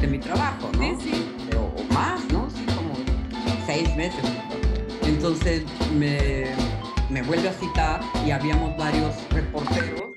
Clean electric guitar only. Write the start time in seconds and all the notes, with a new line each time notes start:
Already playing: D5
3.35 A5
3.46 E5
3.60 A5
3.73 A5
3.87 E5
3.99 A5
4.12 A5
4.26 E5
4.38 A5
4.51 A4
6.20 D5
6.43 G5
6.82 C6
6.97 G#5
7.61 B5
7.74 F#5
7.87 E5
8.01 B5
8.14 F#5
8.27 E5
8.41 B5
8.52 F#5
8.65 E5
8.79 B5
8.92 F#5
9.06 E5
9.19 D5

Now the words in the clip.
de mi trabajo, ¿no? Sí, sí. Este, o, más, ¿no? Sí, como seis meses de mi trabajo. Entonces me, me vuelve a citar y habíamos varios reporteros,